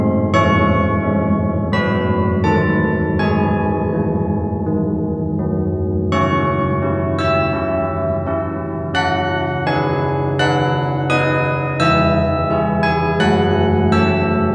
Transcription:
church bells
Already playing: G#3 C5 C6
0.34 E3 C#5 C#6
1.03 G#3
1.72 F#3 B4 B5
2.44 D#3 A4 A5
3.19 G#3 G#4 G#5
3.93 E3
4.66 D#3
5.39 F#3
6.12 C#4 C#5 C#6
6.82 C#4 E4
7.19 E5 E6
7.53 C#4 E4
8.26 C#4 E4
8.94 C#4 F#5 F#6
9.66 D#4 B4 G#5
10.39 D#4 B4 F#5 F#6
11.10 D#4 B4 D#5 D#6
11.80 E3 E5 E6
12.50 E4 G#4
12.83 G#5
13.20 F#3 F#5 F#6
13.92 C#4 A4 E5 E6

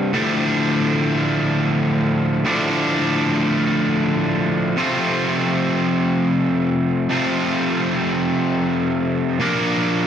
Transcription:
overdriven electric guitar
Already playing: C2 G2 C3 G3 D4
0.13 D2 A2 D3 F3 A3 D4
2.45 D2 A2 D3 F3 A3 D4
4.77 F2 C3 F3 A3 C4 F4
7.09 F2 C3 F3 A3 C4 F4
9.40 A#2 F3 A#3 D4 F4 A#4

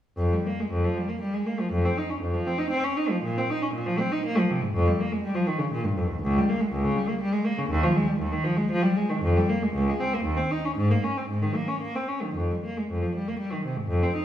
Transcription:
cello
0.17 F2
0.33 G3
0.46 A#3
0.60 G#3
0.71 F2
0.84 F3
0.97 G3
1.09 A#3
1.21 G3
1.34 G#3
1.46 A#3
1.60 F3
1.72 F2
1.85 C4
1.98 D#4
2.10 C#4
2.21 F2
2.34 F3
2.47 C4
2.58 D#4
2.70 C4
2.84 C#4
2.97 D#4
3.10 F3
3.23 A#2
3.38 C4
3.50 D#4
3.62 C#4
3.74 A#2
3.86 F3
3.99 C4
4.12 D#4
4.25 A#3
4.38 F3
4.51 C3
4.62 G#2
4.75 F2
4.87 G3
5.00 A#3
5.12 G#3
5.22 G3
5.35 F3
5.47 D#3
5.58 C#3
5.71 A#2
5.84 G2
5.97 F2
6.09 D#2
6.22 C#2
6.38 G3
6.49 A#3
6.60 G#3
6.72 C#2
6.84 C#3
6.96 G3
7.08 A#3
7.21 G3
7.32 G#3
7.44 A#3
7.58 C#3
7.70 D#2
7.83 F3
7.96 G#3
8.08 G3
8.20 D#2
8.32 D#3
8.44 F3
8.56 G#3
8.71 F3
8.83 G3
8.96 G#3
9.10 D#3
9.22 F2
9.37 G3
9.49 A#3
9.62 G#3
9.74 C#2
9.89 G#3
10.00 C4
10.13 A#3
10.24 D#2
10.37 C4
10.51 D#4
10.65 C#4
10.77 G#2
10.91 A#3
11.04 C#4
11.17 C4
11.29 G#2
11.42 D#3
11.55 A#3
11.68 C#4
11.81 A#3
11.96 C4
12.08 C#4
12.22 D#3
12.35 F2
12.50 G3
12.64 A#3
12.77 G#3
12.90 F2
13.02 F3
13.15 G3
13.28 A#3
13.39 G3
13.52 D#3
13.65 C3
13.77 G#2
13.88 F2
14.03 C4
14.16 D#4

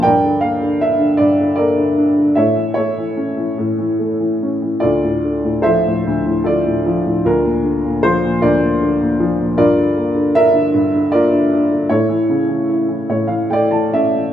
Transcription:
upright piano
0.03 G2 A#4 D5 G5
0.24 D3
0.41 A#3 F5
0.61 D3
0.80 D4 E5
0.99 D3
1.17 G2 D5
1.40 D3
1.56 A#3 A4 A#4 D5
1.78 D3
1.98 D4
2.18 D3
2.35 A2 A4 C#5 E5
2.56 E3
2.74 A3 E4 A4 C#5
2.98 E3
3.17 C#4
3.37 E3
3.58 A2
3.79 E3
3.99 A3
4.20 E3
4.43 C#4
4.62 E3
4.80 D2 F4 A4 D5
5.03 A2
5.24 D3
5.44 A2
5.62 F3 A4 C5 E5
5.87 A2
6.07 D2
6.26 A2
6.44 D3 F4 A4 D5
6.66 A2
6.86 F3
7.06 A2
7.25 D2 D4 F4 A#4
7.45 A#2
7.64 D3
7.85 A#2
8.03 F3 C5
8.24 A#2
8.41 D2 F4 A#4 D5
8.61 A#2
8.81 D3
9.01 A#2
9.20 F3
9.39 A#2
9.57 G2 F4 A#4 D5
9.77 D3
9.97 A#3
10.14 D3
10.35 D4 A#4 E5
10.53 D3
10.74 G2
10.94 D3
11.12 A#3 F4 A#4 D5
11.33 D3
11.51 D4
11.72 D3
11.89 A2 E4 A4 C#5
12.09 E3
12.29 C#3
12.48 E3
12.69 E4
12.88 E3
13.09 A2 C#5
13.27 E3 F5
13.50 A3 D5 G5
13.71 E3 A5
13.93 C#4 E5
14.15 E3

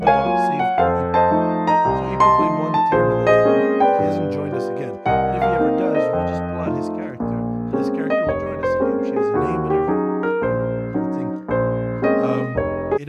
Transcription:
grand piano
Already playing: C#2 A#4
0.07 C#5 F5 G#5
0.25 F#3 A#3 F4
0.59 F#5
0.78 F2 A4 C5 F5
1.14 C5 D#5 A5
1.31 F3 A3 D#4
1.67 D#5 A#5
1.85 C2 C3
2.20 D#5 A5 C6
2.38 F3 A3 D#4
2.74 A5
2.92 A#1 F4 G#4 C5
3.27 G#4 C5 D#5
3.45 G#3 A#3 C4 C#4
3.80 B4 D5 G5
3.98 G2 B3
4.51 G3 B3 F4
5.06 C2 A#4 D#5 F#5
5.42 A#4 F5
5.58 A#3 C4 D#4
5.85 D5
5.95 A4 C5 D#5
6.13 F2
6.66 A3 D#4 F4
7.20 A#1 A#2
7.73 G#3 A#3 C4 C#4
8.10 D#5
8.26 F1 C#5
8.63 C5
8.80 G#3 A#3 C4 C#4 A#4
9.16 G#4
9.34 D#2 F#4
9.70 G4
9.88 F#3 C#4 D#4 G#4
10.23 A#4
10.41 A#1 C5
10.94 F#3 C#4 D#4
11.48 A#1 C5
12.02 G#3 A#3 C4 C#4 D#5
12.55 F1 C#5
12.91 G#4

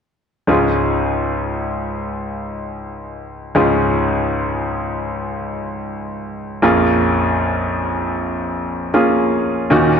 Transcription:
grand piano
0.47 C#2 G#2 G#3 C#4 F4 G#4
3.55 C#2 G#2 G#3 C#4 F4 G#4
6.62 A#1 F2 A#3 C#4 F4 G#4
8.94 A#3 C#4 F4 G#4
9.70 D#2 A#2 A#3 C#4 D#4 F#4

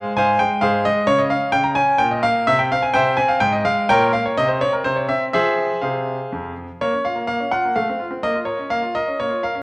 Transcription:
grand piano
Already playing: G#3 G#4 C5 F5
0.17 G#2 C5 F5 G#5
0.39 G#3 G5
0.61 G#2 G#4 C5 F5
0.85 G#3 D#5
1.07 C#3 C#5
1.19 D#5
1.30 C#4 F5
1.52 C#3 G5
1.64 A#5
1.75 C#4 G#5
1.98 A#2 G5
2.11 D#5
2.23 A#3 F5
2.47 C3 E5
2.59 G5
2.72 C4 F5
2.82 G#5
2.93 C3 C5 E5 G5
3.17 C4 G#5
3.28 F5
3.40 G#2 G5
3.52 D#5
3.65 G#3 F5
3.89 A#2 A#4 C#5 G5
4.13 A#3 F5
4.25 C#5
4.37 C3 D#5
4.47 C5
4.61 C4 C#5
4.73 A#4
4.84 C3 C5
4.96 C#5
5.09 C4 E5
5.34 F3 C4 G#4 C5 E5
5.82 C3 G#4 C5 F5
6.32 F2
6.81 A#3 C#5
6.93 C#4
7.04 F4 F5
7.15 A#3
7.27 A#3 F5
7.40 C#4
7.52 F4 F#5
7.65 A#3
7.76 A3 F5
7.90 C4
8.00 F4
8.11 C4
8.23 A#3 D#5
8.35 F4
8.45 A#4 C#5
8.59 C#4
8.70 A#3 F5
8.82 F4
8.95 A#4 D#5
9.08 C#4
9.20 A#3 C#5
9.30 F4
9.43 A#4 F5
9.55 C#4

